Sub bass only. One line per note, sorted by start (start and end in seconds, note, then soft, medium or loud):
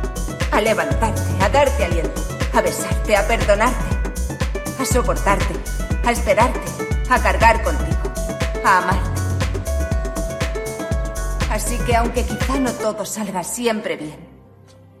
0.17 0.26 F#1 medium
0.91 1.61 F#2 medium
1.67 1.84 C#2 medium
1.91 2.01 F#1 loud
2.17 2.26 F#1 medium
3.16 3.86 F#1 medium
3.91 4.01 B1 loud
4.17 4.26 B1 medium
4.91 5.61 F#1 medium
5.66 5.84 F#1 medium
5.91 6.00 B1 loud
6.16 6.26 B1 medium
7.16 7.86 B1 medium
7.91 8.01 F#1 loud
8.16 8.26 F#1 medium
8.91 9.61 F#2 medium
9.66 9.84 C#2 medium
9.91 10.01 F#1 loud
10.17 10.26 F#1 medium
11.16 11.86 F#1 medium
11.91 12.01 B1 loud
12.16 12.26 B1 medium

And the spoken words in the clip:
a levantarte, a darte aliento, a besarte, a perdonarte, a soportarte, a esperarte, a cargar contigo, a amarte. Así que aunque quizá no todo salga siempre bien,